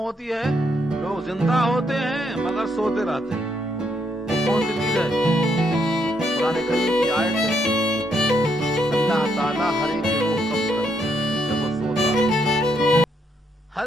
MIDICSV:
0, 0, Header, 1, 4, 480
1, 0, Start_track
1, 0, Key_signature, 2, "major"
1, 0, Tempo, 320856
1, 640, Time_signature, 6, 3, 24, 8
1, 19506, End_track
2, 0, Start_track
2, 0, Title_t, "Tin whistle"
2, 0, Program_c, 0, 75
2, 17911, Note_on_c, 0, 86, 68
2, 18155, Note_off_c, 0, 86, 0
2, 18161, Note_on_c, 0, 83, 57
2, 18378, Note_off_c, 0, 83, 0
2, 18387, Note_on_c, 0, 81, 68
2, 18611, Note_off_c, 0, 81, 0
2, 18632, Note_on_c, 0, 81, 76
2, 18885, Note_on_c, 0, 83, 77
2, 18907, Note_off_c, 0, 81, 0
2, 19108, Note_off_c, 0, 83, 0
2, 19117, Note_on_c, 0, 83, 62
2, 19506, Note_off_c, 0, 83, 0
2, 19506, End_track
3, 0, Start_track
3, 0, Title_t, "Fiddle"
3, 0, Program_c, 1, 110
3, 6420, Note_on_c, 1, 74, 72
3, 6674, Note_on_c, 1, 71, 80
3, 6697, Note_off_c, 1, 74, 0
3, 6899, Note_on_c, 1, 69, 70
3, 6922, Note_off_c, 1, 71, 0
3, 7128, Note_off_c, 1, 69, 0
3, 7145, Note_on_c, 1, 69, 89
3, 7411, Note_on_c, 1, 71, 79
3, 7434, Note_off_c, 1, 69, 0
3, 7622, Note_off_c, 1, 71, 0
3, 7631, Note_on_c, 1, 71, 81
3, 8121, Note_on_c, 1, 69, 76
3, 8143, Note_off_c, 1, 71, 0
3, 8344, Note_on_c, 1, 66, 77
3, 8367, Note_off_c, 1, 69, 0
3, 8572, Note_on_c, 1, 64, 94
3, 8595, Note_off_c, 1, 66, 0
3, 9115, Note_off_c, 1, 64, 0
3, 9294, Note_on_c, 1, 74, 74
3, 9562, Note_on_c, 1, 71, 75
3, 9584, Note_off_c, 1, 74, 0
3, 9799, Note_on_c, 1, 69, 75
3, 9822, Note_off_c, 1, 71, 0
3, 10013, Note_off_c, 1, 69, 0
3, 10022, Note_on_c, 1, 69, 82
3, 10276, Note_on_c, 1, 71, 85
3, 10298, Note_off_c, 1, 69, 0
3, 10501, Note_on_c, 1, 73, 80
3, 10523, Note_off_c, 1, 71, 0
3, 10986, Note_off_c, 1, 73, 0
3, 10996, Note_on_c, 1, 76, 93
3, 11203, Note_off_c, 1, 76, 0
3, 11210, Note_on_c, 1, 74, 84
3, 11431, Note_on_c, 1, 73, 86
3, 11453, Note_off_c, 1, 74, 0
3, 11983, Note_off_c, 1, 73, 0
3, 12140, Note_on_c, 1, 74, 92
3, 12404, Note_on_c, 1, 71, 82
3, 12426, Note_off_c, 1, 74, 0
3, 12642, Note_on_c, 1, 69, 85
3, 12665, Note_off_c, 1, 71, 0
3, 12850, Note_off_c, 1, 69, 0
3, 12859, Note_on_c, 1, 69, 80
3, 13117, Note_on_c, 1, 71, 87
3, 13139, Note_off_c, 1, 69, 0
3, 13331, Note_off_c, 1, 71, 0
3, 13340, Note_on_c, 1, 71, 86
3, 13839, Note_on_c, 1, 69, 75
3, 13861, Note_off_c, 1, 71, 0
3, 14063, Note_on_c, 1, 66, 73
3, 14085, Note_off_c, 1, 69, 0
3, 14290, Note_on_c, 1, 64, 93
3, 14313, Note_off_c, 1, 66, 0
3, 14852, Note_off_c, 1, 64, 0
3, 15016, Note_on_c, 1, 73, 78
3, 15269, Note_on_c, 1, 71, 72
3, 15291, Note_off_c, 1, 73, 0
3, 15519, Note_on_c, 1, 69, 81
3, 15541, Note_off_c, 1, 71, 0
3, 15725, Note_off_c, 1, 69, 0
3, 15734, Note_on_c, 1, 69, 84
3, 15989, Note_on_c, 1, 71, 71
3, 16012, Note_off_c, 1, 69, 0
3, 16217, Note_on_c, 1, 73, 77
3, 16239, Note_off_c, 1, 71, 0
3, 16443, Note_on_c, 1, 74, 74
3, 16466, Note_off_c, 1, 73, 0
3, 17440, Note_off_c, 1, 74, 0
3, 17893, Note_on_c, 1, 74, 83
3, 18146, Note_off_c, 1, 74, 0
3, 18175, Note_on_c, 1, 71, 74
3, 18391, Note_off_c, 1, 71, 0
3, 18401, Note_on_c, 1, 69, 81
3, 18602, Note_off_c, 1, 69, 0
3, 18611, Note_on_c, 1, 69, 81
3, 18865, Note_off_c, 1, 69, 0
3, 18872, Note_on_c, 1, 71, 71
3, 19090, Note_off_c, 1, 71, 0
3, 19099, Note_on_c, 1, 71, 92
3, 19506, Note_off_c, 1, 71, 0
3, 19506, End_track
4, 0, Start_track
4, 0, Title_t, "Steel-string acoustic guitar"
4, 0, Program_c, 2, 25
4, 634, Note_on_c, 2, 38, 54
4, 643, Note_on_c, 2, 45, 56
4, 655, Note_on_c, 2, 50, 68
4, 655, Note_on_c, 2, 57, 61
4, 659, Note_on_c, 2, 62, 69
4, 671, Note_on_c, 2, 66, 75
4, 1333, Note_off_c, 2, 66, 0
4, 1340, Note_off_c, 2, 62, 0
4, 1345, Note_off_c, 2, 57, 0
4, 1351, Note_on_c, 2, 66, 56
4, 1356, Note_off_c, 2, 45, 0
4, 1358, Note_off_c, 2, 50, 0
4, 1358, Note_on_c, 2, 62, 58
4, 1359, Note_off_c, 2, 38, 0
4, 1363, Note_on_c, 2, 57, 54
4, 1373, Note_on_c, 2, 45, 52
4, 1376, Note_on_c, 2, 50, 45
4, 1380, Note_on_c, 2, 38, 39
4, 2073, Note_off_c, 2, 45, 0
4, 2079, Note_off_c, 2, 66, 0
4, 2079, Note_on_c, 2, 49, 61
4, 2082, Note_off_c, 2, 62, 0
4, 2085, Note_off_c, 2, 57, 0
4, 2089, Note_off_c, 2, 50, 0
4, 2093, Note_off_c, 2, 38, 0
4, 2095, Note_on_c, 2, 52, 70
4, 2103, Note_on_c, 2, 57, 74
4, 2107, Note_on_c, 2, 61, 65
4, 2118, Note_on_c, 2, 64, 65
4, 2783, Note_off_c, 2, 64, 0
4, 2798, Note_off_c, 2, 61, 0
4, 2801, Note_off_c, 2, 57, 0
4, 2801, Note_on_c, 2, 64, 52
4, 2803, Note_off_c, 2, 49, 0
4, 2811, Note_off_c, 2, 52, 0
4, 2816, Note_on_c, 2, 61, 54
4, 2819, Note_on_c, 2, 57, 46
4, 2827, Note_on_c, 2, 52, 46
4, 2836, Note_on_c, 2, 49, 45
4, 3515, Note_off_c, 2, 52, 0
4, 3521, Note_on_c, 2, 59, 61
4, 3524, Note_off_c, 2, 64, 0
4, 3527, Note_off_c, 2, 57, 0
4, 3532, Note_off_c, 2, 61, 0
4, 3533, Note_on_c, 2, 62, 75
4, 3542, Note_off_c, 2, 49, 0
4, 3544, Note_on_c, 2, 66, 70
4, 3550, Note_on_c, 2, 71, 80
4, 4214, Note_off_c, 2, 71, 0
4, 4229, Note_off_c, 2, 66, 0
4, 4232, Note_on_c, 2, 71, 56
4, 4242, Note_off_c, 2, 62, 0
4, 4245, Note_off_c, 2, 59, 0
4, 4247, Note_on_c, 2, 66, 58
4, 4260, Note_on_c, 2, 62, 54
4, 4266, Note_on_c, 2, 59, 45
4, 4950, Note_on_c, 2, 45, 67
4, 4953, Note_off_c, 2, 59, 0
4, 4958, Note_on_c, 2, 57, 67
4, 4960, Note_off_c, 2, 62, 0
4, 4960, Note_off_c, 2, 71, 0
4, 4966, Note_on_c, 2, 61, 77
4, 4967, Note_off_c, 2, 66, 0
4, 4977, Note_on_c, 2, 64, 76
4, 4981, Note_on_c, 2, 69, 74
4, 5663, Note_off_c, 2, 64, 0
4, 5666, Note_off_c, 2, 61, 0
4, 5666, Note_off_c, 2, 69, 0
4, 5672, Note_on_c, 2, 69, 55
4, 5679, Note_off_c, 2, 45, 0
4, 5681, Note_on_c, 2, 64, 54
4, 5684, Note_on_c, 2, 61, 51
4, 5688, Note_off_c, 2, 57, 0
4, 5694, Note_on_c, 2, 57, 47
4, 5709, Note_on_c, 2, 45, 46
4, 6385, Note_off_c, 2, 45, 0
4, 6392, Note_on_c, 2, 38, 53
4, 6399, Note_off_c, 2, 69, 0
4, 6401, Note_off_c, 2, 57, 0
4, 6403, Note_on_c, 2, 45, 61
4, 6404, Note_off_c, 2, 64, 0
4, 6406, Note_off_c, 2, 61, 0
4, 6407, Note_on_c, 2, 50, 78
4, 6415, Note_on_c, 2, 62, 68
4, 6419, Note_on_c, 2, 57, 64
4, 6425, Note_on_c, 2, 66, 72
4, 6853, Note_off_c, 2, 50, 0
4, 6871, Note_on_c, 2, 50, 45
4, 6880, Note_off_c, 2, 62, 0
4, 6889, Note_off_c, 2, 38, 0
4, 6892, Note_off_c, 2, 57, 0
4, 6895, Note_off_c, 2, 45, 0
4, 6898, Note_on_c, 2, 62, 51
4, 6901, Note_off_c, 2, 66, 0
4, 6910, Note_on_c, 2, 57, 51
4, 6919, Note_on_c, 2, 66, 57
4, 7096, Note_off_c, 2, 57, 0
4, 7096, Note_off_c, 2, 66, 0
4, 7109, Note_off_c, 2, 62, 0
4, 7113, Note_on_c, 2, 66, 54
4, 7114, Note_off_c, 2, 50, 0
4, 7114, Note_on_c, 2, 57, 47
4, 7127, Note_on_c, 2, 62, 52
4, 7135, Note_on_c, 2, 50, 53
4, 7137, Note_on_c, 2, 45, 54
4, 7139, Note_on_c, 2, 38, 46
4, 7582, Note_off_c, 2, 66, 0
4, 7600, Note_on_c, 2, 66, 47
4, 7604, Note_off_c, 2, 57, 0
4, 7616, Note_off_c, 2, 62, 0
4, 7620, Note_off_c, 2, 50, 0
4, 7621, Note_off_c, 2, 45, 0
4, 7622, Note_off_c, 2, 38, 0
4, 7622, Note_on_c, 2, 57, 39
4, 7635, Note_on_c, 2, 62, 40
4, 7649, Note_on_c, 2, 50, 33
4, 7835, Note_on_c, 2, 49, 62
4, 7838, Note_off_c, 2, 66, 0
4, 7839, Note_off_c, 2, 57, 0
4, 7841, Note_off_c, 2, 50, 0
4, 7847, Note_on_c, 2, 52, 62
4, 7851, Note_off_c, 2, 62, 0
4, 7857, Note_on_c, 2, 57, 66
4, 7862, Note_on_c, 2, 61, 72
4, 7869, Note_on_c, 2, 64, 75
4, 8291, Note_off_c, 2, 52, 0
4, 8309, Note_on_c, 2, 52, 52
4, 8312, Note_off_c, 2, 57, 0
4, 8327, Note_off_c, 2, 61, 0
4, 8329, Note_off_c, 2, 49, 0
4, 8330, Note_on_c, 2, 57, 46
4, 8335, Note_off_c, 2, 64, 0
4, 8345, Note_on_c, 2, 61, 62
4, 8353, Note_on_c, 2, 64, 56
4, 8518, Note_off_c, 2, 64, 0
4, 8527, Note_off_c, 2, 61, 0
4, 8535, Note_off_c, 2, 57, 0
4, 8536, Note_on_c, 2, 64, 55
4, 8545, Note_on_c, 2, 61, 46
4, 8546, Note_off_c, 2, 52, 0
4, 8553, Note_on_c, 2, 57, 52
4, 8564, Note_on_c, 2, 52, 47
4, 8568, Note_on_c, 2, 49, 42
4, 9020, Note_off_c, 2, 64, 0
4, 9037, Note_on_c, 2, 64, 45
4, 9044, Note_off_c, 2, 61, 0
4, 9048, Note_off_c, 2, 57, 0
4, 9053, Note_off_c, 2, 52, 0
4, 9056, Note_off_c, 2, 49, 0
4, 9066, Note_on_c, 2, 61, 39
4, 9085, Note_on_c, 2, 57, 42
4, 9264, Note_on_c, 2, 59, 71
4, 9269, Note_off_c, 2, 57, 0
4, 9275, Note_on_c, 2, 62, 72
4, 9276, Note_off_c, 2, 64, 0
4, 9284, Note_off_c, 2, 61, 0
4, 9290, Note_on_c, 2, 66, 72
4, 9296, Note_on_c, 2, 71, 71
4, 9725, Note_off_c, 2, 59, 0
4, 9743, Note_on_c, 2, 59, 47
4, 9745, Note_off_c, 2, 62, 0
4, 9763, Note_on_c, 2, 62, 50
4, 9765, Note_off_c, 2, 66, 0
4, 9769, Note_off_c, 2, 71, 0
4, 9783, Note_on_c, 2, 66, 51
4, 9787, Note_on_c, 2, 71, 48
4, 9967, Note_off_c, 2, 71, 0
4, 9971, Note_off_c, 2, 66, 0
4, 9985, Note_on_c, 2, 71, 53
4, 9988, Note_off_c, 2, 59, 0
4, 9989, Note_on_c, 2, 66, 53
4, 9990, Note_off_c, 2, 62, 0
4, 10008, Note_on_c, 2, 62, 44
4, 10019, Note_on_c, 2, 59, 49
4, 10447, Note_off_c, 2, 71, 0
4, 10465, Note_on_c, 2, 71, 50
4, 10472, Note_off_c, 2, 66, 0
4, 10490, Note_on_c, 2, 66, 41
4, 10495, Note_off_c, 2, 62, 0
4, 10500, Note_off_c, 2, 59, 0
4, 10512, Note_on_c, 2, 62, 37
4, 10709, Note_off_c, 2, 71, 0
4, 10715, Note_on_c, 2, 45, 60
4, 10721, Note_off_c, 2, 66, 0
4, 10721, Note_on_c, 2, 57, 56
4, 10728, Note_off_c, 2, 62, 0
4, 10734, Note_on_c, 2, 61, 67
4, 10741, Note_on_c, 2, 64, 73
4, 10750, Note_on_c, 2, 69, 70
4, 11184, Note_off_c, 2, 57, 0
4, 11190, Note_on_c, 2, 57, 51
4, 11193, Note_off_c, 2, 61, 0
4, 11208, Note_off_c, 2, 45, 0
4, 11208, Note_off_c, 2, 64, 0
4, 11211, Note_on_c, 2, 61, 53
4, 11226, Note_on_c, 2, 64, 44
4, 11236, Note_off_c, 2, 69, 0
4, 11242, Note_on_c, 2, 69, 49
4, 11407, Note_off_c, 2, 69, 0
4, 11417, Note_off_c, 2, 64, 0
4, 11424, Note_on_c, 2, 69, 56
4, 11431, Note_off_c, 2, 57, 0
4, 11432, Note_off_c, 2, 61, 0
4, 11435, Note_on_c, 2, 64, 56
4, 11450, Note_on_c, 2, 61, 55
4, 11452, Note_on_c, 2, 57, 44
4, 11458, Note_on_c, 2, 45, 51
4, 11904, Note_off_c, 2, 69, 0
4, 11910, Note_on_c, 2, 69, 41
4, 11922, Note_off_c, 2, 64, 0
4, 11935, Note_off_c, 2, 61, 0
4, 11939, Note_off_c, 2, 45, 0
4, 11940, Note_on_c, 2, 64, 36
4, 11956, Note_on_c, 2, 61, 39
4, 12135, Note_on_c, 2, 38, 70
4, 12141, Note_on_c, 2, 45, 65
4, 12145, Note_off_c, 2, 57, 0
4, 12150, Note_on_c, 2, 50, 67
4, 12151, Note_off_c, 2, 69, 0
4, 12152, Note_off_c, 2, 61, 0
4, 12153, Note_off_c, 2, 64, 0
4, 12158, Note_on_c, 2, 62, 68
4, 12159, Note_on_c, 2, 57, 77
4, 12169, Note_on_c, 2, 66, 70
4, 12595, Note_off_c, 2, 50, 0
4, 12609, Note_off_c, 2, 62, 0
4, 12613, Note_on_c, 2, 50, 50
4, 12627, Note_on_c, 2, 62, 41
4, 12635, Note_off_c, 2, 57, 0
4, 12637, Note_off_c, 2, 38, 0
4, 12639, Note_off_c, 2, 66, 0
4, 12640, Note_off_c, 2, 45, 0
4, 12641, Note_on_c, 2, 57, 46
4, 12657, Note_on_c, 2, 66, 55
4, 12832, Note_off_c, 2, 66, 0
4, 12841, Note_off_c, 2, 57, 0
4, 12848, Note_off_c, 2, 62, 0
4, 12849, Note_off_c, 2, 50, 0
4, 12850, Note_on_c, 2, 66, 48
4, 12859, Note_on_c, 2, 57, 52
4, 12866, Note_on_c, 2, 62, 53
4, 12867, Note_on_c, 2, 50, 45
4, 12876, Note_on_c, 2, 45, 41
4, 12878, Note_on_c, 2, 38, 44
4, 13305, Note_off_c, 2, 66, 0
4, 13323, Note_on_c, 2, 66, 54
4, 13335, Note_off_c, 2, 57, 0
4, 13341, Note_on_c, 2, 57, 40
4, 13343, Note_off_c, 2, 62, 0
4, 13361, Note_on_c, 2, 62, 45
4, 13363, Note_off_c, 2, 50, 0
4, 13368, Note_off_c, 2, 38, 0
4, 13368, Note_off_c, 2, 45, 0
4, 13379, Note_on_c, 2, 50, 38
4, 13569, Note_off_c, 2, 50, 0
4, 13573, Note_off_c, 2, 62, 0
4, 13575, Note_on_c, 2, 55, 67
4, 13577, Note_off_c, 2, 66, 0
4, 13582, Note_off_c, 2, 57, 0
4, 13591, Note_on_c, 2, 62, 68
4, 13600, Note_on_c, 2, 57, 65
4, 13613, Note_on_c, 2, 67, 76
4, 14055, Note_off_c, 2, 55, 0
4, 14073, Note_on_c, 2, 55, 41
4, 14074, Note_off_c, 2, 62, 0
4, 14092, Note_on_c, 2, 62, 58
4, 14096, Note_off_c, 2, 67, 0
4, 14101, Note_off_c, 2, 57, 0
4, 14107, Note_on_c, 2, 57, 50
4, 14119, Note_on_c, 2, 67, 57
4, 14301, Note_off_c, 2, 67, 0
4, 14311, Note_off_c, 2, 55, 0
4, 14312, Note_off_c, 2, 57, 0
4, 14319, Note_on_c, 2, 67, 54
4, 14321, Note_off_c, 2, 62, 0
4, 14330, Note_on_c, 2, 57, 56
4, 14345, Note_on_c, 2, 62, 44
4, 14352, Note_on_c, 2, 55, 41
4, 14781, Note_off_c, 2, 67, 0
4, 14799, Note_on_c, 2, 67, 44
4, 14816, Note_off_c, 2, 57, 0
4, 14821, Note_off_c, 2, 62, 0
4, 14822, Note_on_c, 2, 57, 50
4, 14825, Note_off_c, 2, 55, 0
4, 14841, Note_on_c, 2, 62, 38
4, 15010, Note_off_c, 2, 57, 0
4, 15012, Note_on_c, 2, 45, 72
4, 15028, Note_off_c, 2, 62, 0
4, 15028, Note_on_c, 2, 57, 63
4, 15034, Note_off_c, 2, 67, 0
4, 15034, Note_on_c, 2, 61, 74
4, 15043, Note_on_c, 2, 64, 75
4, 15048, Note_on_c, 2, 69, 75
4, 15500, Note_off_c, 2, 57, 0
4, 15506, Note_off_c, 2, 61, 0
4, 15506, Note_on_c, 2, 57, 51
4, 15515, Note_off_c, 2, 45, 0
4, 15521, Note_off_c, 2, 64, 0
4, 15524, Note_on_c, 2, 61, 54
4, 15539, Note_on_c, 2, 64, 52
4, 15547, Note_off_c, 2, 69, 0
4, 15553, Note_on_c, 2, 69, 53
4, 15725, Note_off_c, 2, 69, 0
4, 15734, Note_off_c, 2, 64, 0
4, 15743, Note_on_c, 2, 69, 56
4, 15744, Note_off_c, 2, 61, 0
4, 15748, Note_off_c, 2, 57, 0
4, 15752, Note_on_c, 2, 64, 49
4, 15762, Note_on_c, 2, 61, 54
4, 15770, Note_on_c, 2, 57, 50
4, 15774, Note_on_c, 2, 45, 37
4, 16226, Note_off_c, 2, 69, 0
4, 16232, Note_on_c, 2, 69, 45
4, 16239, Note_off_c, 2, 64, 0
4, 16250, Note_off_c, 2, 61, 0
4, 16256, Note_off_c, 2, 45, 0
4, 16257, Note_on_c, 2, 64, 41
4, 16276, Note_on_c, 2, 61, 40
4, 16463, Note_on_c, 2, 38, 62
4, 16471, Note_off_c, 2, 69, 0
4, 16473, Note_off_c, 2, 57, 0
4, 16474, Note_on_c, 2, 45, 62
4, 16479, Note_off_c, 2, 61, 0
4, 16479, Note_on_c, 2, 50, 67
4, 16483, Note_off_c, 2, 64, 0
4, 16485, Note_on_c, 2, 62, 60
4, 16490, Note_on_c, 2, 57, 69
4, 16491, Note_on_c, 2, 66, 72
4, 16922, Note_off_c, 2, 50, 0
4, 16939, Note_on_c, 2, 50, 43
4, 16942, Note_off_c, 2, 62, 0
4, 16960, Note_off_c, 2, 38, 0
4, 16960, Note_on_c, 2, 62, 46
4, 16966, Note_off_c, 2, 45, 0
4, 16972, Note_off_c, 2, 57, 0
4, 16974, Note_off_c, 2, 66, 0
4, 16978, Note_on_c, 2, 57, 46
4, 16990, Note_on_c, 2, 66, 48
4, 17153, Note_off_c, 2, 66, 0
4, 17160, Note_off_c, 2, 57, 0
4, 17165, Note_off_c, 2, 62, 0
4, 17170, Note_on_c, 2, 66, 59
4, 17171, Note_off_c, 2, 50, 0
4, 17178, Note_on_c, 2, 57, 62
4, 17183, Note_on_c, 2, 62, 54
4, 17189, Note_on_c, 2, 50, 58
4, 17198, Note_on_c, 2, 45, 56
4, 17208, Note_on_c, 2, 38, 44
4, 17639, Note_off_c, 2, 66, 0
4, 17657, Note_on_c, 2, 66, 48
4, 17674, Note_off_c, 2, 57, 0
4, 17680, Note_off_c, 2, 62, 0
4, 17680, Note_on_c, 2, 57, 49
4, 17683, Note_off_c, 2, 50, 0
4, 17688, Note_off_c, 2, 45, 0
4, 17693, Note_off_c, 2, 38, 0
4, 17698, Note_on_c, 2, 62, 46
4, 17707, Note_on_c, 2, 50, 41
4, 17893, Note_off_c, 2, 62, 0
4, 17895, Note_off_c, 2, 50, 0
4, 17899, Note_on_c, 2, 38, 65
4, 17900, Note_on_c, 2, 45, 69
4, 17903, Note_off_c, 2, 66, 0
4, 17904, Note_off_c, 2, 57, 0
4, 17911, Note_on_c, 2, 62, 69
4, 17913, Note_on_c, 2, 50, 69
4, 17922, Note_on_c, 2, 57, 78
4, 17924, Note_on_c, 2, 66, 75
4, 18366, Note_off_c, 2, 50, 0
4, 18379, Note_off_c, 2, 62, 0
4, 18384, Note_on_c, 2, 50, 45
4, 18397, Note_on_c, 2, 62, 44
4, 18398, Note_off_c, 2, 38, 0
4, 18399, Note_off_c, 2, 45, 0
4, 18401, Note_off_c, 2, 57, 0
4, 18411, Note_off_c, 2, 66, 0
4, 18419, Note_on_c, 2, 57, 47
4, 18431, Note_on_c, 2, 66, 46
4, 18593, Note_off_c, 2, 66, 0
4, 18607, Note_off_c, 2, 57, 0
4, 18611, Note_on_c, 2, 66, 65
4, 18616, Note_off_c, 2, 62, 0
4, 18619, Note_off_c, 2, 50, 0
4, 18625, Note_on_c, 2, 57, 59
4, 18634, Note_on_c, 2, 62, 58
4, 18637, Note_on_c, 2, 50, 54
4, 18647, Note_on_c, 2, 45, 46
4, 18652, Note_on_c, 2, 38, 49
4, 19082, Note_off_c, 2, 66, 0
4, 19100, Note_on_c, 2, 66, 49
4, 19101, Note_off_c, 2, 57, 0
4, 19119, Note_off_c, 2, 62, 0
4, 19119, Note_on_c, 2, 57, 48
4, 19127, Note_off_c, 2, 50, 0
4, 19132, Note_off_c, 2, 45, 0
4, 19135, Note_off_c, 2, 38, 0
4, 19137, Note_on_c, 2, 62, 50
4, 19148, Note_on_c, 2, 50, 40
4, 19332, Note_off_c, 2, 57, 0
4, 19336, Note_off_c, 2, 50, 0
4, 19342, Note_on_c, 2, 49, 69
4, 19342, Note_on_c, 2, 52, 63
4, 19344, Note_off_c, 2, 62, 0
4, 19344, Note_off_c, 2, 66, 0
4, 19350, Note_on_c, 2, 57, 71
4, 19362, Note_on_c, 2, 61, 81
4, 19367, Note_on_c, 2, 64, 69
4, 19506, Note_off_c, 2, 49, 0
4, 19506, Note_off_c, 2, 52, 0
4, 19506, Note_off_c, 2, 57, 0
4, 19506, Note_off_c, 2, 61, 0
4, 19506, Note_off_c, 2, 64, 0
4, 19506, End_track
0, 0, End_of_file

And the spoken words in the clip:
ہوتی ہے؟ لوگ زندہ ہوتے ہیں مگر سوتے رہتے ہیں۔ وہ کون سی نیند ہے؟ قرآن کریم کی آیت ہے، اللہ تعالی ہر ایک کی روح قبض کرتے ہیں جب وہ سوتا ہے۔ ہر